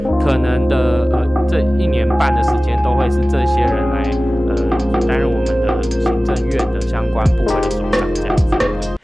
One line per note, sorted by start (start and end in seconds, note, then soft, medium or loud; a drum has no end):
0.00 7.26 G#3 medium
0.00 1.46 D#4 medium
0.00 0.98 A#4 medium
0.00 7.25 C5 medium
0.00 4.74 D#5 medium
0.05 3.63 C4 medium
0.05 3.65 D#4 medium
0.09 3.66 C#2 medium
0.09 3.67 F4 medium
0.09 closed hi-hat soft
0.32 8.97 C5 medium
0.46 closed hi-hat soft
0.52 8.97 F4 medium
0.52 closed hi-hat soft
0.99 closed hi-hat soft
1.14 cross-stick soft
1.21 closed hi-hat soft
1.36 cross-stick medium
1.43 closed hi-hat soft
1.88 closed hi-hat soft
2.10 2.20 G#5 medium
2.10 cross-stick soft
2.25 2.31 G#5 medium
2.25 closed hi-hat soft
2.33 closed hi-hat soft
2.48 cross-stick medium
2.70 2.93 G#5 medium
2.78 closed hi-hat soft
3.00 cross-stick soft
3.00 closed hi-hat soft
3.22 closed hi-hat soft
3.37 3.67 G#5 medium
3.64 7.24 A#1 medium
3.64 7.22 C4 medium
3.64 7.24 C#4 medium
3.64 closed hi-hat soft
3.72 7.26 G#4 medium
3.89 8.51 A#4 medium
4.04 closed hi-hat soft
4.12 closed hi-hat medium
4.57 closed hi-hat soft
4.72 cross-stick soft
4.80 closed hi-hat soft
4.94 cross-stick medium
5.01 closed hi-hat soft
5.46 closed hi-hat medium
5.69 cross-stick soft
5.83 closed hi-hat medium
5.91 closed hi-hat medium
6.06 cross-stick medium
6.29 cross-stick soft
6.37 closed hi-hat medium
6.51 closed hi-hat soft
6.59 cross-stick soft
6.59 closed hi-hat soft
6.81 closed hi-hat soft
7.26 8.59 F1 loud
7.26 8.97 G#3 medium
7.26 8.97 C5 medium
7.26 kick loud
7.26 closed hi-hat medium
7.35 8.97 D#4 medium
7.46 7.65 G#3 medium
7.46 7.67 D#4 medium
7.46 7.67 G4 medium
7.46 cabasa medium
7.63 closed hi-hat medium
7.71 closed hi-hat medium
7.93 cross-stick loud
7.93 cabasa medium
8.15 8.97 D#5 medium
8.15 closed hi-hat medium
8.30 cross-stick medium
8.37 kick loud
8.37 closed hi-hat medium
8.37 cabasa medium
8.52 cross-stick medium
8.60 8.97 F1 loud
8.60 cross-stick loud
8.60 closed hi-hat medium
8.82 cabasa medium